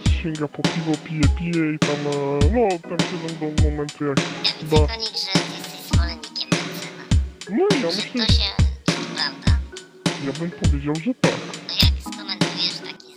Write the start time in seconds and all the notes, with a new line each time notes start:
0.06 kick, closed hi-hat
0.35 closed hi-hat
0.64 snare, closed hi-hat
0.94 closed hi-hat
1.23 kick, closed hi-hat
1.53 closed hi-hat
1.82 snare, closed hi-hat
2.12 closed hi-hat
2.41 kick, closed hi-hat
2.70 closed hi-hat
2.99 snare, closed hi-hat
3.28 closed hi-hat
3.58 kick, closed hi-hat
3.89 closed hi-hat
4.17 snare, closed hi-hat
4.47 closed hi-hat
4.76 kick, closed hi-hat
5.06 closed hi-hat
5.35 snare, closed hi-hat, tambourine
5.64 closed hi-hat
5.93 kick, closed hi-hat
6.24 closed hi-hat
6.52 snare, closed hi-hat, tambourine
6.82 closed hi-hat
7.11 kick, closed hi-hat
7.41 closed hi-hat
7.70 snare, closed hi-hat, tambourine
8.00 closed hi-hat
8.29 kick, closed hi-hat
8.59 kick, closed hi-hat
8.88 snare, closed hi-hat, tambourine
9.18 closed hi-hat
9.47 kick, closed hi-hat
9.77 closed hi-hat
10.06 snare, closed hi-hat, tambourine
10.35 closed hi-hat
10.64 kick, closed hi-hat
10.95 closed hi-hat
11.24 snare, closed hi-hat, tambourine
11.54 closed hi-hat
11.82 kick, closed hi-hat
12.12 closed hi-hat
12.41 snare, closed hi-hat, tambourine
12.70 closed hi-hat